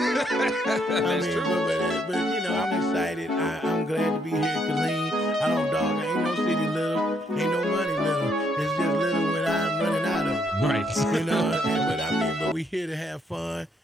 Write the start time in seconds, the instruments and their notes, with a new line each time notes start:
Already playing: analog polysynth B3 D4 F#4 B4
0.07 analog synth lead A4
0.30 analog polysynth A3 C#4 F#4 A4, analog synth lead B4
0.64 analog polysynth A3 C#4 F#4 A4, analog synth lead C#5
0.76 analog synth lead A4
0.87 analog polysynth A3 C#4 F#4 A4
0.99 analog synth lead A4
1.22 analog synth lead C#5
1.44 analog polysynth A3 C#4 F#4 A4, analog synth lead C#5
1.67 analog synth lead C#5
1.79 analog polysynth A3 C#4 F#4 A4
1.90 analog synth lead E5
2.13 analog polysynth A3 C#4 F#4 A4, analog synth lead F#5
2.48 analog polysynth A3 C#4 F#4 A4
2.71 analog polysynth A3 C#4 F#4 A4
3.28 analog polysynth A3 C#4 F#4 A4
3.62 analog polysynth A3 C#4 F#4 A4
3.97 analog polysynth G#3 B3 D#4 G#4
4.31 analog polysynth G#3 B3 D#4 G#4
4.43 analog synth lead F#5
4.54 analog polysynth G#3 B3 D#4 G#4
4.77 analog synth lead F#5
4.88 analog synth lead D#5
5.11 analog polysynth G#3 B3 D#4 G#4
5.34 analog synth lead D#5
5.45 analog polysynth G#3 B3 D#4 G#4
5.57 analog synth lead C#5
5.80 analog polysynth G#3 B3 D#4 G#4
6.03 analog synth lead B4
6.14 analog polysynth G#3 B3 D#4 F#4
6.25 analog synth lead D#5
6.37 analog polysynth G#3 B3 D#4 G#4
6.94 analog polysynth G#3 B3 D#4 B4
7.29 analog polysynth G#3 B3 D#4 F#4
7.40 analog synth lead B4
7.63 analog polysynth G#3 C#4 E4 G#4, analog synth lead C#5
7.97 analog polysynth G#3 C#4 E4 F#4, analog synth lead D5
8.20 analog polysynth G#3 C#4 E4 G#4
8.32 analog synth lead C#5
8.78 analog polysynth G#3 C#4 E4 G#4
9.00 analog synth lead C#5
9.12 analog polysynth G#3 C#4 E4 G#4
9.46 analog polysynth G#3 C#4 E4 G#4, analog synth lead E5
9.81 analog polysynth G#3 C#4 E4 B4, analog synth lead D5
9.92 analog synth lead C#5
10.03 analog polysynth G#3 C#4 E4 F#4
10.15 analog synth lead E5
10.61 analog polysynth G#3 C#4 E4 G#4
10.95 analog polysynth G#3 C#4 E4 G#4
11.29 analog polysynth A3 C#4 F#4 A4
11.52 analog synth lead E5
11.64 analog polysynth A3 C#4 F#4 A4
11.75 analog synth lead F#5
11.98 analog synth lead F#5
12.10 analog polysynth A3 C#4 F#4 A4
12.21 analog synth lead E5
12.44 analog polysynth A3 C#4 F#4 B4